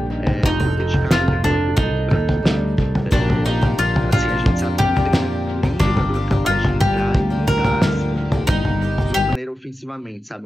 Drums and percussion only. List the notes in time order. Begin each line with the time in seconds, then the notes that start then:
0.27 floor tom
0.43 kick, floor tom
0.60 floor tom
0.94 floor tom
1.11 snare
1.28 floor tom
1.44 floor tom
1.78 kick, floor tom
2.11 floor tom, mid tom
2.29 floor tom
2.45 snare
2.78 kick
2.95 floor tom
3.12 kick, floor tom
3.30 floor tom
3.63 floor tom
3.96 floor tom
4.13 floor tom, mid tom
4.46 kick, floor tom
4.80 floor tom, mid tom
4.97 floor tom
5.13 snare, mid tom
5.63 floor tom
5.80 kick, floor tom
5.97 floor tom
6.31 floor tom
6.65 floor tom
6.81 floor tom, mid tom
7.15 kick, floor tom
7.48 floor tom, mid tom
7.64 floor tom
7.82 snare, mid tom
8.32 floor tom
8.49 kick, floor tom
8.65 floor tom
8.98 floor tom